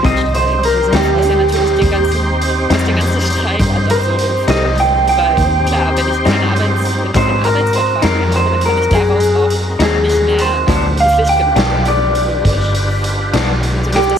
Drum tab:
HH |xxxxxxxxxxxx|xxxxxxxxxxxx|xxxxxxxxxxxx|xxxxxxxxxxxx|
SD |---o-o---o--|---o-----o--|---o-----o--|---o-----o-o|
BD |o-----o-----|o-----o-----|o-----o-----|o-----o-----|